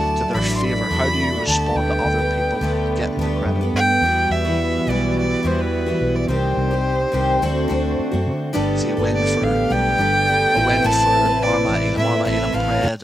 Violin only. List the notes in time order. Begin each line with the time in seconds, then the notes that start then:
Already playing: A5
0.35 B5
0.56 C6
0.64 B5
1.48 A5
1.76 G5
3.76 G5
4.32 E5
4.90 D5
5.19 D5
5.47 C5
5.61 B4
6.15 D5
6.30 C5
9.15 D5
9.43 F5
9.72 G5
10.86 A5
11.42 D5
11.98 E5
12.26 E5
12.54 F5